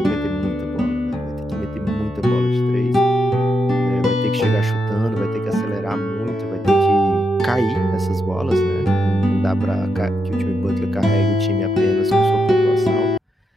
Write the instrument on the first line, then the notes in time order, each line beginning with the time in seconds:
steel-string acoustic guitar
0.05 D2 D4
0.43 B3
0.79 B3
1.12 D2
1.52 A3
1.87 A3
2.23 B2 F#4
2.94 G4
3.32 B2
3.69 D4
4.04 B4
4.41 A2 A4
5.16 C#4
5.53 A3
5.91 C#4
6.27 E4
6.65 G2 G4
7.40 A4
7.75 F#2
8.51 F#4
8.86 G2 D4
9.23 B3
9.60 B3
9.95 F#2
10.33 B3
10.69 B3
11.03 G#2 E4
11.76 F#4
12.11 A2 G4
12.49 F#4
12.86 E4